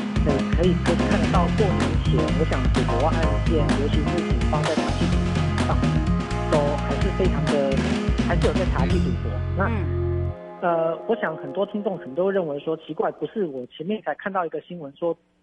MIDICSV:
0, 0, Header, 1, 6, 480
1, 0, Start_track
1, 0, Key_signature, -4, "minor"
1, 0, Tempo, 472441
1, 1361, Time_signature, 4, 2, 24, 8
1, 13865, End_track
2, 0, Start_track
2, 0, Title_t, "Ambient pad"
2, 0, Program_c, 0, 92
2, 1363, Note_on_c, 0, 65, 79
2, 1363, Note_on_c, 0, 68, 74
2, 1364, Note_on_c, 0, 75, 90
2, 9001, Note_off_c, 0, 65, 0
2, 9002, Note_off_c, 0, 68, 0
2, 9002, Note_off_c, 0, 75, 0
2, 9050, Note_on_c, 0, 65, 78
2, 9050, Note_on_c, 0, 72, 73
2, 9050, Note_on_c, 0, 75, 72
2, 9051, Note_on_c, 0, 80, 86
2, 13334, Note_off_c, 0, 65, 0
2, 13335, Note_off_c, 0, 72, 0
2, 13335, Note_off_c, 0, 75, 0
2, 13336, Note_off_c, 0, 80, 0
2, 13865, End_track
3, 0, Start_track
3, 0, Title_t, "Tine electric piano"
3, 0, Program_c, 1, 4
3, 288, Note_on_c, 1, 56, 80
3, 288, Note_on_c, 1, 60, 73
3, 288, Note_on_c, 1, 63, 74
3, 289, Note_on_c, 1, 65, 89
3, 395, Note_off_c, 1, 56, 0
3, 395, Note_off_c, 1, 60, 0
3, 395, Note_off_c, 1, 63, 0
3, 396, Note_off_c, 1, 65, 0
3, 1009, Note_on_c, 1, 56, 92
3, 1009, Note_on_c, 1, 60, 79
3, 1009, Note_on_c, 1, 65, 102
3, 1010, Note_on_c, 1, 63, 82
3, 1116, Note_off_c, 1, 56, 0
3, 1116, Note_off_c, 1, 60, 0
3, 1116, Note_off_c, 1, 63, 0
3, 1116, Note_off_c, 1, 65, 0
3, 1364, Note_on_c, 1, 56, 88
3, 1364, Note_on_c, 1, 60, 83
3, 1364, Note_on_c, 1, 63, 83
3, 1364, Note_on_c, 1, 65, 99
3, 1483, Note_off_c, 1, 56, 0
3, 1483, Note_off_c, 1, 60, 0
3, 1484, Note_off_c, 1, 63, 0
3, 1484, Note_off_c, 1, 65, 0
3, 1730, Note_on_c, 1, 56, 70
3, 1730, Note_on_c, 1, 60, 67
3, 1730, Note_on_c, 1, 63, 65
3, 1730, Note_on_c, 1, 65, 81
3, 1908, Note_off_c, 1, 56, 0
3, 1908, Note_off_c, 1, 60, 0
3, 1908, Note_off_c, 1, 63, 0
3, 1908, Note_off_c, 1, 65, 0
3, 2211, Note_on_c, 1, 56, 77
3, 2211, Note_on_c, 1, 60, 69
3, 2211, Note_on_c, 1, 65, 84
3, 2212, Note_on_c, 1, 63, 69
3, 2317, Note_off_c, 1, 56, 0
3, 2317, Note_off_c, 1, 60, 0
3, 2317, Note_off_c, 1, 63, 0
3, 2317, Note_off_c, 1, 65, 0
3, 2928, Note_on_c, 1, 60, 79
3, 2929, Note_on_c, 1, 56, 85
3, 2929, Note_on_c, 1, 63, 80
3, 2929, Note_on_c, 1, 65, 97
3, 3035, Note_off_c, 1, 60, 0
3, 3036, Note_off_c, 1, 56, 0
3, 3036, Note_off_c, 1, 63, 0
3, 3036, Note_off_c, 1, 65, 0
3, 3279, Note_on_c, 1, 65, 99
3, 3280, Note_on_c, 1, 56, 89
3, 3280, Note_on_c, 1, 60, 83
3, 3280, Note_on_c, 1, 63, 83
3, 3401, Note_off_c, 1, 60, 0
3, 3401, Note_off_c, 1, 63, 0
3, 3401, Note_off_c, 1, 65, 0
3, 3402, Note_off_c, 1, 56, 0
3, 3647, Note_on_c, 1, 56, 74
3, 3647, Note_on_c, 1, 60, 66
3, 3647, Note_on_c, 1, 63, 66
3, 3647, Note_on_c, 1, 65, 78
3, 3826, Note_off_c, 1, 56, 0
3, 3826, Note_off_c, 1, 60, 0
3, 3826, Note_off_c, 1, 63, 0
3, 3827, Note_off_c, 1, 65, 0
3, 4126, Note_on_c, 1, 56, 79
3, 4126, Note_on_c, 1, 60, 70
3, 4126, Note_on_c, 1, 63, 72
3, 4126, Note_on_c, 1, 65, 85
3, 4234, Note_off_c, 1, 56, 0
3, 4234, Note_off_c, 1, 60, 0
3, 4234, Note_off_c, 1, 63, 0
3, 4234, Note_off_c, 1, 65, 0
3, 4846, Note_on_c, 1, 56, 87
3, 4846, Note_on_c, 1, 63, 80
3, 4847, Note_on_c, 1, 60, 79
3, 4847, Note_on_c, 1, 65, 98
3, 4954, Note_off_c, 1, 56, 0
3, 4954, Note_off_c, 1, 63, 0
3, 4955, Note_off_c, 1, 60, 0
3, 4955, Note_off_c, 1, 65, 0
3, 13865, End_track
4, 0, Start_track
4, 0, Title_t, "Picked electric bass"
4, 0, Program_c, 2, 34
4, 0, Note_on_c, 2, 56, 84
4, 389, Note_off_c, 2, 56, 0
4, 400, Note_on_c, 2, 56, 84
4, 522, Note_off_c, 2, 56, 0
4, 641, Note_on_c, 2, 53, 106
4, 753, Note_off_c, 2, 53, 0
4, 882, Note_on_c, 2, 56, 82
4, 993, Note_off_c, 2, 56, 0
4, 1124, Note_on_c, 2, 56, 102
4, 1235, Note_off_c, 2, 56, 0
4, 1252, Note_on_c, 2, 51, 78
4, 1352, Note_off_c, 2, 51, 0
4, 1364, Note_on_c, 2, 53, 96
4, 1591, Note_off_c, 2, 53, 0
4, 1603, Note_on_c, 2, 51, 95
4, 1717, Note_off_c, 2, 51, 0
4, 1732, Note_on_c, 2, 56, 75
4, 1829, Note_off_c, 2, 56, 0
4, 2084, Note_on_c, 2, 51, 75
4, 2194, Note_off_c, 2, 51, 0
4, 2210, Note_on_c, 2, 63, 99
4, 2308, Note_off_c, 2, 63, 0
4, 2323, Note_on_c, 2, 53, 84
4, 2443, Note_off_c, 2, 53, 0
4, 2803, Note_on_c, 2, 51, 97
4, 2923, Note_off_c, 2, 51, 0
4, 3523, Note_on_c, 2, 58, 72
4, 3634, Note_off_c, 2, 58, 0
4, 3647, Note_on_c, 2, 51, 99
4, 3755, Note_off_c, 2, 51, 0
4, 3760, Note_on_c, 2, 56, 81
4, 4230, Note_off_c, 2, 56, 0
4, 4240, Note_on_c, 2, 56, 80
4, 4361, Note_off_c, 2, 56, 0
4, 4481, Note_on_c, 2, 58, 76
4, 4593, Note_off_c, 2, 58, 0
4, 4609, Note_on_c, 2, 51, 95
4, 4716, Note_off_c, 2, 51, 0
4, 5090, Note_on_c, 2, 53, 100
4, 5188, Note_off_c, 2, 53, 0
4, 5204, Note_on_c, 2, 53, 99
4, 5431, Note_off_c, 2, 53, 0
4, 5443, Note_on_c, 2, 51, 97
4, 5557, Note_off_c, 2, 51, 0
4, 5571, Note_on_c, 2, 56, 75
4, 5668, Note_off_c, 2, 56, 0
4, 5923, Note_on_c, 2, 51, 76
4, 6034, Note_off_c, 2, 51, 0
4, 6050, Note_on_c, 2, 63, 97
4, 6148, Note_off_c, 2, 63, 0
4, 6166, Note_on_c, 2, 53, 81
4, 6285, Note_off_c, 2, 53, 0
4, 6644, Note_on_c, 2, 51, 95
4, 6763, Note_off_c, 2, 51, 0
4, 7363, Note_on_c, 2, 58, 70
4, 7474, Note_off_c, 2, 58, 0
4, 7488, Note_on_c, 2, 51, 96
4, 7596, Note_off_c, 2, 51, 0
4, 7602, Note_on_c, 2, 56, 79
4, 8071, Note_off_c, 2, 56, 0
4, 8081, Note_on_c, 2, 56, 80
4, 8202, Note_off_c, 2, 56, 0
4, 8321, Note_on_c, 2, 58, 71
4, 8433, Note_off_c, 2, 58, 0
4, 8449, Note_on_c, 2, 51, 90
4, 8556, Note_off_c, 2, 51, 0
4, 8928, Note_on_c, 2, 53, 93
4, 9027, Note_off_c, 2, 53, 0
4, 9041, Note_on_c, 2, 53, 86
4, 9264, Note_off_c, 2, 53, 0
4, 13865, End_track
5, 0, Start_track
5, 0, Title_t, "Fingered electric bass"
5, 0, Program_c, 3, 33
5, 162, Note_on_c, 3, 39, 85
5, 351, Note_off_c, 3, 39, 0
5, 642, Note_on_c, 3, 36, 97
5, 1081, Note_off_c, 3, 36, 0
5, 1124, Note_on_c, 3, 29, 97
5, 1252, Note_on_c, 3, 41, 99
5, 1267, Note_off_c, 3, 29, 0
5, 1337, Note_off_c, 3, 41, 0
5, 1362, Note_on_c, 3, 29, 96
5, 2041, Note_off_c, 3, 29, 0
5, 2087, Note_on_c, 3, 39, 81
5, 2273, Note_off_c, 3, 39, 0
5, 2323, Note_on_c, 3, 32, 91
5, 3961, Note_off_c, 3, 32, 0
5, 3993, Note_on_c, 3, 39, 81
5, 4186, Note_off_c, 3, 39, 0
5, 4962, Note_on_c, 3, 29, 91
5, 5881, Note_off_c, 3, 29, 0
5, 5925, Note_on_c, 3, 39, 78
5, 6112, Note_off_c, 3, 39, 0
5, 6405, Note_on_c, 3, 34, 77
5, 7562, Note_off_c, 3, 34, 0
5, 7844, Note_on_c, 3, 39, 77
5, 8031, Note_off_c, 3, 39, 0
5, 8326, Note_on_c, 3, 36, 90
5, 8763, Note_off_c, 3, 36, 0
5, 8799, Note_on_c, 3, 29, 91
5, 8927, Note_on_c, 3, 41, 91
5, 8942, Note_off_c, 3, 29, 0
5, 9015, Note_off_c, 3, 41, 0
5, 9041, Note_on_c, 3, 29, 89
5, 10441, Note_off_c, 3, 29, 0
5, 13865, End_track
6, 0, Start_track
6, 0, Title_t, "Drums"
6, 162, Note_on_c, 9, 36, 101
6, 162, Note_on_c, 9, 51, 68
6, 264, Note_off_c, 9, 36, 0
6, 264, Note_off_c, 9, 51, 0
6, 288, Note_on_c, 9, 38, 49
6, 389, Note_off_c, 9, 38, 0
6, 397, Note_on_c, 9, 51, 81
6, 499, Note_off_c, 9, 51, 0
6, 535, Note_on_c, 9, 36, 100
6, 636, Note_off_c, 9, 36, 0
6, 643, Note_on_c, 9, 51, 69
6, 745, Note_off_c, 9, 51, 0
6, 881, Note_on_c, 9, 39, 110
6, 886, Note_on_c, 9, 38, 98
6, 886, Note_on_c, 9, 51, 77
6, 983, Note_off_c, 9, 39, 0
6, 987, Note_off_c, 9, 51, 0
6, 988, Note_off_c, 9, 38, 0
6, 1005, Note_on_c, 9, 51, 73
6, 1011, Note_on_c, 9, 38, 108
6, 1107, Note_off_c, 9, 51, 0
6, 1112, Note_off_c, 9, 38, 0
6, 1121, Note_on_c, 9, 38, 97
6, 1129, Note_on_c, 9, 51, 88
6, 1222, Note_off_c, 9, 38, 0
6, 1231, Note_off_c, 9, 51, 0
6, 1244, Note_on_c, 9, 38, 107
6, 1253, Note_on_c, 9, 51, 82
6, 1346, Note_off_c, 9, 38, 0
6, 1354, Note_off_c, 9, 51, 0
6, 1362, Note_on_c, 9, 36, 107
6, 1367, Note_on_c, 9, 51, 90
6, 1463, Note_off_c, 9, 36, 0
6, 1469, Note_off_c, 9, 51, 0
6, 1492, Note_on_c, 9, 38, 33
6, 1594, Note_off_c, 9, 38, 0
6, 1604, Note_on_c, 9, 51, 73
6, 1612, Note_on_c, 9, 38, 45
6, 1705, Note_off_c, 9, 51, 0
6, 1713, Note_off_c, 9, 38, 0
6, 1841, Note_on_c, 9, 39, 106
6, 1844, Note_on_c, 9, 38, 111
6, 1848, Note_on_c, 9, 51, 79
6, 1943, Note_off_c, 9, 39, 0
6, 1946, Note_off_c, 9, 38, 0
6, 1950, Note_off_c, 9, 51, 0
6, 1970, Note_on_c, 9, 36, 83
6, 2072, Note_off_c, 9, 36, 0
6, 2085, Note_on_c, 9, 51, 70
6, 2086, Note_on_c, 9, 36, 91
6, 2187, Note_off_c, 9, 51, 0
6, 2188, Note_off_c, 9, 36, 0
6, 2214, Note_on_c, 9, 38, 44
6, 2316, Note_off_c, 9, 38, 0
6, 2316, Note_on_c, 9, 51, 92
6, 2417, Note_off_c, 9, 51, 0
6, 2564, Note_on_c, 9, 51, 74
6, 2666, Note_off_c, 9, 51, 0
6, 2692, Note_on_c, 9, 36, 102
6, 2793, Note_off_c, 9, 36, 0
6, 2799, Note_on_c, 9, 39, 109
6, 2804, Note_on_c, 9, 51, 94
6, 2805, Note_on_c, 9, 38, 117
6, 2901, Note_off_c, 9, 39, 0
6, 2906, Note_off_c, 9, 51, 0
6, 2907, Note_off_c, 9, 38, 0
6, 2928, Note_on_c, 9, 38, 46
6, 3029, Note_off_c, 9, 38, 0
6, 3046, Note_on_c, 9, 51, 68
6, 3148, Note_off_c, 9, 51, 0
6, 3164, Note_on_c, 9, 38, 53
6, 3266, Note_off_c, 9, 38, 0
6, 3277, Note_on_c, 9, 51, 85
6, 3285, Note_on_c, 9, 36, 115
6, 3379, Note_off_c, 9, 51, 0
6, 3387, Note_off_c, 9, 36, 0
6, 3519, Note_on_c, 9, 36, 94
6, 3520, Note_on_c, 9, 51, 68
6, 3620, Note_off_c, 9, 36, 0
6, 3622, Note_off_c, 9, 51, 0
6, 3758, Note_on_c, 9, 38, 104
6, 3761, Note_on_c, 9, 39, 110
6, 3766, Note_on_c, 9, 51, 79
6, 3859, Note_off_c, 9, 38, 0
6, 3862, Note_off_c, 9, 39, 0
6, 3868, Note_off_c, 9, 51, 0
6, 3993, Note_on_c, 9, 36, 85
6, 3999, Note_on_c, 9, 51, 73
6, 4095, Note_off_c, 9, 36, 0
6, 4101, Note_off_c, 9, 51, 0
6, 4132, Note_on_c, 9, 38, 49
6, 4233, Note_off_c, 9, 38, 0
6, 4245, Note_on_c, 9, 51, 82
6, 4347, Note_off_c, 9, 51, 0
6, 4372, Note_on_c, 9, 36, 91
6, 4474, Note_off_c, 9, 36, 0
6, 4482, Note_on_c, 9, 36, 99
6, 4482, Note_on_c, 9, 51, 81
6, 4583, Note_off_c, 9, 51, 0
6, 4584, Note_off_c, 9, 36, 0
6, 4605, Note_on_c, 9, 38, 32
6, 4706, Note_off_c, 9, 38, 0
6, 4720, Note_on_c, 9, 39, 110
6, 4730, Note_on_c, 9, 46, 81
6, 4822, Note_off_c, 9, 39, 0
6, 4832, Note_off_c, 9, 46, 0
6, 4845, Note_on_c, 9, 38, 99
6, 4947, Note_off_c, 9, 38, 0
6, 4959, Note_on_c, 9, 51, 70
6, 5061, Note_off_c, 9, 51, 0
6, 5087, Note_on_c, 9, 38, 56
6, 5188, Note_off_c, 9, 38, 0
6, 5204, Note_on_c, 9, 36, 110
6, 5206, Note_on_c, 9, 51, 87
6, 5306, Note_off_c, 9, 36, 0
6, 5308, Note_off_c, 9, 51, 0
6, 5333, Note_on_c, 9, 38, 35
6, 5434, Note_off_c, 9, 38, 0
6, 5437, Note_on_c, 9, 51, 68
6, 5443, Note_on_c, 9, 38, 52
6, 5539, Note_off_c, 9, 51, 0
6, 5545, Note_off_c, 9, 38, 0
6, 5679, Note_on_c, 9, 39, 110
6, 5689, Note_on_c, 9, 38, 104
6, 5689, Note_on_c, 9, 51, 89
6, 5781, Note_off_c, 9, 39, 0
6, 5791, Note_off_c, 9, 38, 0
6, 5791, Note_off_c, 9, 51, 0
6, 5806, Note_on_c, 9, 36, 99
6, 5908, Note_off_c, 9, 36, 0
6, 5918, Note_on_c, 9, 38, 103
6, 5929, Note_on_c, 9, 51, 78
6, 6019, Note_off_c, 9, 38, 0
6, 6030, Note_off_c, 9, 51, 0
6, 6052, Note_on_c, 9, 36, 80
6, 6154, Note_off_c, 9, 36, 0
6, 6162, Note_on_c, 9, 51, 60
6, 6168, Note_on_c, 9, 36, 83
6, 6264, Note_off_c, 9, 51, 0
6, 6269, Note_off_c, 9, 36, 0
6, 6290, Note_on_c, 9, 38, 37
6, 6392, Note_off_c, 9, 38, 0
6, 6406, Note_on_c, 9, 51, 83
6, 6508, Note_off_c, 9, 51, 0
6, 6640, Note_on_c, 9, 39, 114
6, 6641, Note_on_c, 9, 38, 110
6, 6645, Note_on_c, 9, 51, 84
6, 6741, Note_off_c, 9, 39, 0
6, 6742, Note_off_c, 9, 38, 0
6, 6747, Note_off_c, 9, 51, 0
6, 6767, Note_on_c, 9, 38, 52
6, 6868, Note_off_c, 9, 38, 0
6, 6890, Note_on_c, 9, 51, 62
6, 6991, Note_off_c, 9, 51, 0
6, 7009, Note_on_c, 9, 38, 45
6, 7110, Note_off_c, 9, 38, 0
6, 7125, Note_on_c, 9, 36, 101
6, 7125, Note_on_c, 9, 51, 84
6, 7226, Note_off_c, 9, 51, 0
6, 7227, Note_off_c, 9, 36, 0
6, 7363, Note_on_c, 9, 36, 96
6, 7366, Note_on_c, 9, 51, 70
6, 7464, Note_off_c, 9, 36, 0
6, 7468, Note_off_c, 9, 51, 0
6, 7600, Note_on_c, 9, 39, 101
6, 7604, Note_on_c, 9, 51, 83
6, 7607, Note_on_c, 9, 38, 104
6, 7702, Note_off_c, 9, 39, 0
6, 7706, Note_off_c, 9, 51, 0
6, 7708, Note_off_c, 9, 38, 0
6, 7839, Note_on_c, 9, 51, 66
6, 7894, Note_off_c, 9, 51, 0
6, 7894, Note_on_c, 9, 51, 64
6, 7903, Note_on_c, 9, 38, 88
6, 7967, Note_off_c, 9, 51, 0
6, 7967, Note_on_c, 9, 51, 63
6, 7971, Note_off_c, 9, 38, 0
6, 7971, Note_on_c, 9, 38, 82
6, 8027, Note_off_c, 9, 51, 0
6, 8027, Note_on_c, 9, 51, 61
6, 8036, Note_off_c, 9, 38, 0
6, 8036, Note_on_c, 9, 38, 86
6, 8082, Note_off_c, 9, 51, 0
6, 8082, Note_on_c, 9, 51, 87
6, 8138, Note_off_c, 9, 38, 0
6, 8183, Note_off_c, 9, 51, 0
6, 8207, Note_on_c, 9, 36, 91
6, 8309, Note_off_c, 9, 36, 0
6, 8309, Note_on_c, 9, 51, 73
6, 8317, Note_on_c, 9, 38, 89
6, 8411, Note_off_c, 9, 51, 0
6, 8419, Note_off_c, 9, 38, 0
6, 8451, Note_on_c, 9, 36, 74
6, 8552, Note_off_c, 9, 36, 0
6, 8561, Note_on_c, 9, 39, 107
6, 8565, Note_on_c, 9, 51, 57
6, 8567, Note_on_c, 9, 36, 76
6, 8662, Note_off_c, 9, 39, 0
6, 8666, Note_off_c, 9, 51, 0
6, 8668, Note_off_c, 9, 36, 0
6, 8686, Note_on_c, 9, 38, 100
6, 8692, Note_on_c, 9, 51, 76
6, 8788, Note_off_c, 9, 38, 0
6, 8794, Note_off_c, 9, 51, 0
6, 8799, Note_on_c, 9, 36, 76
6, 8901, Note_off_c, 9, 36, 0
6, 8926, Note_on_c, 9, 36, 84
6, 8932, Note_on_c, 9, 51, 56
6, 9027, Note_off_c, 9, 36, 0
6, 9034, Note_off_c, 9, 51, 0
6, 9041, Note_on_c, 9, 36, 101
6, 9042, Note_on_c, 9, 43, 102
6, 9042, Note_on_c, 9, 55, 84
6, 9143, Note_off_c, 9, 36, 0
6, 9143, Note_off_c, 9, 43, 0
6, 9143, Note_off_c, 9, 55, 0
6, 13865, End_track
0, 0, End_of_file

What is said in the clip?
诶可以可看得到过年前，我想赌博案件，尤其是警方在查缉赌博上。都还是非常的，还是有在查缉赌博。那、嗯、呃，我想很多听众可能都会认为说奇怪，不是我前面才看到一个新闻说